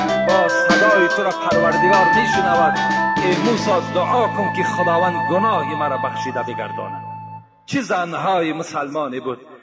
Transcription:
Already playing: C2
0.08 G4 E5, closed hi-hat
0.27 E4 D5, snare, closed hi-hat
0.48 C5, closed hi-hat
0.70 F#4, snare, closed hi-hat
0.90 E4, closed hi-hat
1.10 G4, closed hi-hat
1.31 E4, closed hi-hat
1.50 D2 D5, kick, closed hi-hat
1.71 D4 A5, closed hi-hat
1.93 D4, cross-stick, closed hi-hat
2.13 D2 G4, kick, closed hi-hat
2.33 D2 E4 G5, kick, closed hi-hat
2.54 C2, kick, closed hi-hat
2.74 F#4 A5, snare
2.89 snare
2.97 E4
3.16 D3 G4, kick, snare
3.31 snare
3.37 E4
3.44 snare
3.57 A1 A3 A5, kick, ride
3.62 C4
3.66 E4
3.70 A4

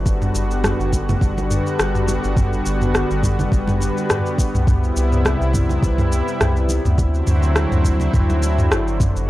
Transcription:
Already playing: G1 D3 G3 B3 F#4
0.06 kick, shaker
0.22 mid tom, shaker
0.35 G1, shaker
0.51 shaker
0.64 cross-stick, mid tom, high conga, shaker
0.79 G1, shaker
0.92 kick, high conga, shaker
1.09 mid tom, low conga, shaker
1.21 G1, kick, shaker
1.38 high conga, shaker
1.51 mid tom, shaker
1.67 shaker
1.79 G1, cross-stick, shaker
1.95 mid tom, shaker
2.08 high conga, shaker
2.24 G1, shaker
2.37 kick, mid tom, shaker
2.53 shaker
2.66 G1, shaker
2.81 mid tom, shaker
2.94 cross-stick, high conga, shaker
3.11 G1, shaker
3.23 kick, mid tom, high conga, shaker
3.39 low conga, shaker
3.52 G1, kick, shaker
3.67 mid tom, high conga, shaker
3.80 high conga, shaker
3.98 shaker
4.10 G2, cross-stick, mid tom, shaker
4.26 shaker
4.38 kick, shaker
4.54 C2, mid tom, shaker
4.67 C3 E4, kick, mid tom, shaker
4.84 shaker
4.96 C2, shaker
5.12 mid tom, shaker
5.25 cross-stick, high conga, shaker
5.41 C2, shaker
5.53 kick, mid tom, high conga, shaker
5.69 low conga, shaker
5.83 C2, kick, shaker
5.98 mid tom, high conga, shaker
6.12 shaker
6.28 shaker
6.40 C2, cross-stick, mid tom, shaker
6.56 shaker
6.69 high conga, shaker
6.85 D2, mid tom, shaker
6.98 D3 F#3 C4 E4, kick, shaker
7.14 shaker
7.27 D2, mid tom, shaker
7.43 shaker
7.56 cross-stick, high conga, shaker
7.72 D2, mid tom, shaker
7.85 kick, high conga, shaker
8.00 low conga, shaker
8.13 D2, kick, mid tom, shaker
8.30 high conga, shaker
8.42 high conga, shaker
8.58 mid tom, shaker
8.72 G1, cross-stick, shaker
8.88 shaker
9.00 B2 G3 F#4, kick, mid tom, shaker
9.16 G1, shaker

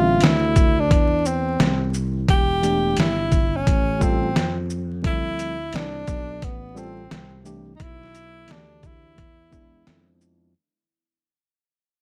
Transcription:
Already playing: A1 D3 G3 C4 F4 E5
0.20 D2 E4, snare, closed hi-hat
0.56 kick, closed hi-hat, shaker
0.80 D4
0.91 E2, kick, closed hi-hat
1.25 C4, shaker
1.60 C2, snare, closed hi-hat
1.94 shaker
2.28 E1 G4, kick, closed hi-hat
2.61 E3 A3 D4 G4, closed hi-hat, shaker
2.97 G1 E4, snare, closed hi-hat
3.32 kick, closed hi-hat, shaker
3.56 C#4
3.67 A1, kick, closed hi-hat
3.99 G3 C4 F4 A4, kick, shaker
4.04 C4
4.36 F2, snare, closed hi-hat
4.70 shaker
5.03 D2 F3 G3 C4 A4, kick, closed hi-hat
5.07 E4
5.39 closed hi-hat, shaker
5.73 C2 D4, snare, closed hi-hat
6.07 B1, kick, closed hi-hat, shaker
6.42 A1 B3, kick, closed hi-hat
6.75 G3 C4 F4 A4, shaker
7.11 C2, snare, closed hi-hat
7.44 E3 A3 D4 G4, shaker
7.76 D#4, kick, closed hi-hat
7.80 B1 E4
8.03 snare
8.15 closed hi-hat, shaker
8.47 D2 E3 A3 D4 G4, snare, closed hi-hat
8.52 D4
8.83 E4, kick, closed hi-hat, shaker
9.18 E2, kick, closed hi-hat
9.50 G#3 B3 D4 E4, kick, shaker
9.87 F2, snare, closed hi-hat
10.21 shaker

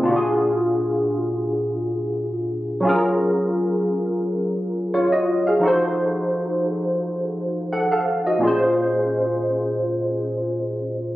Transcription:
0.01 A#2 D4
0.05 F4 F#4
0.10 G4
0.16 G#4
2.80 F#3 C#4
2.85 F4 G#4
2.89 A#4
4.94 F4 C#5
5.12 F#4 D#5
5.47 G#4 F5
5.59 F3 D#4
5.63 F#4 A4
5.68 C5
7.73 A4 F#5
7.92 A4 F5
8.27 F#4 D#5
8.39 A#2 C#4
8.43 F4 G#4
8.47 C5

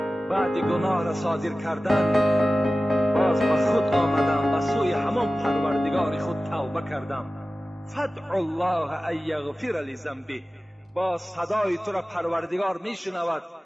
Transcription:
Already playing: C4 C#4 D#4 G#4 A#4 C5
0.37 C4 G#4
0.62 G#2 D#3 C4 G#4
1.89 G#1 G#2 C4 G#4 D#5
2.14 C4 G#4 D#5
2.39 C4 G#4 D#5
2.64 C4 G#4 D#5
2.90 C4 G#4 D#5
3.16 C4 G#4 A#4
3.40 C4 G#4 D#5
3.66 C4 G#4 D#5
3.92 G#1 G#2 C#4 G#4 F5
4.17 C#4 G#4 F5
4.43 C#4 G#4 F5
4.68 C#4 G#4 F5
4.94 C#4 G#4 F5
5.20 C#4 G#4 F5
5.44 C#4 G#4 F5
5.71 C#4 G#4 F5
5.95 G#1 C4 G#4 D#5

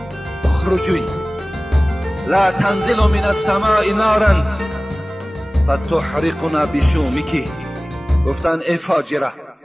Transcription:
Already playing: G1 G2 F3 A#3 C4 F5
0.00 A#4 C5
0.11 G4, muted cavaquinho stroke, pandeiro
0.25 A#4 C5 F5, pandeiro, shaker, surdo
0.43 G2 F3 A#3 C4, pandeiro, shaker, surdo
0.61 A#4 C5 F5, pandeiro, shaker
0.75 A4, pandeiro, shaker
0.89 G1 D#3 A3 C4 A#4 C5 F5, pandeiro, shaker, surdo
1.07 F1 F2 D#4 A4 C5 F5, pandeiro, shaker, surdo
1.25 A4 C5 F5, pandeiro, shaker
1.39 G4, muted cavaquinho stroke, pandeiro, shaker
1.53 D#3 A3 C4 A4 C5 F5, pandeiro, shaker, surdo
1.72 F2 C3 D#4 A4 C5 F5, pandeiro, shaker, surdo
1.88 D#3 A3 C4 A4 C5 F5, pandeiro, shaker
2.02 D#4 A4 A#4 C5 F5, pandeiro, shaker, surdo
2.17 G3 D4 F4 A4 C5 F5, pandeiro, shaker, surdo
2.35 A#1 A#2 D4 A#4 D5 G5, pandeiro, shaker, surdo
2.53 G3 D4 F4 A#4 D5 G5, pandeiro, shaker
2.66 A4, muted cavaquinho stroke, pandeiro
2.81 D5 G5, pandeiro, shaker, surdo
2.99 F2 F3 G3 D4 F4, pandeiro, shaker, surdo
3.16 A#4 D5 G5, pandeiro, shaker
3.30 A4, pandeiro, shaker
3.44 A#1 G3 A#3 E4 A#4 D5 G5, pandeiro, shaker, surdo
3.63 C2 C3 E4 A#4 C5 E5, pandeiro, shaker, surdo
3.80 A#4 C5 E5, pandeiro, shaker
3.94 G4, muted cavaquinho stroke, pandeiro, shaker
4.08 A#4 C5 E5, pandeiro, shaker, surdo
4.26 G2 C3 G3 A#3 E4 A#4 C5 E5, pandeiro, shaker, surdo
4.44 A#4 C5 E5, pandeiro, shaker
4.57 G3 A#3 E4 A#4 C5 E5, pandeiro, shaker
4.71 A#4 C5 E5, pandeiro, shaker, surdo
4.90 G2 C3 E4 A#4 C5 E5, pandeiro, shaker, surdo
5.07 A#4 C5 E5, pandeiro, shaker
5.20 G3 A#3 E4, muted cavaquinho stroke, pandeiro, shaker
5.35 A#4 C5 E5, pandeiro, shaker, surdo
5.54 G2, pandeiro, shaker, surdo
5.71 G3 A#3 E4 A#4 C5 E5, pandeiro, shaker
5.80 A4
5.84 D2 G4, pandeiro, shaker
5.99 E2 A#4 C5 E5, pandeiro, shaker, surdo
6.17 F2 F3 A3 C4 E4 A4 C5 F5, pandeiro, shaker, surdo
6.34 A4 C5 F5, pandeiro, shaker
6.48 muted cavaquinho stroke, pandeiro
6.63 A3 C4 E4 F4 A4 C5 F5, pandeiro, shaker, surdo
6.81 F2 C3 E4 A4 C5 F5, pandeiro, shaker, surdo
6.99 A3 C4 E4 A4 C5 F5, pandeiro, shaker
7.12 E4 A4 C5 F5, pandeiro, shaker
7.27 A4 C5 F5, pandeiro, shaker, surdo
7.45 A#1 A#2 F3 C4 D4 G4 A#4 C5 D5, pandeiro, shaker, surdo
7.62 F3 C4 D4 A#4 C5 D5, pandeiro, shaker
7.76 F4, muted cavaquinho stroke, pandeiro
7.91 A#4 C5 D5, pandeiro, shaker, surdo
8.09 F2 F3 C4 D4, pandeiro, shaker, surdo
8.26 A#4 C5 D5, pandeiro, shaker
8.40 pandeiro, shaker

